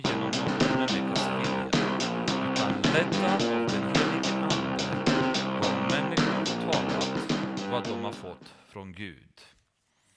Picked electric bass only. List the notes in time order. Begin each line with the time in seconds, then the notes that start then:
0.05 C2
0.33 C2
0.61 C3
0.89 C2
1.17 C2
1.73 C2
2.01 A#1
2.28 C2
2.84 C2
3.12 G2
3.40 A#2
3.68 C2
3.96 C2
4.25 C2
4.51 C2
4.80 C2
5.08 C3
5.35 C2
5.62 C2
6.18 C2
6.47 A#1
6.74 C2
7.31 C2
7.58 G2
7.85 A#2
8.13 C2
8.42 C2
8.70 C2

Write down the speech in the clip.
genom någon människas vilja, utan ledda av den helige Ande har människor talat vad de har fått från Gud.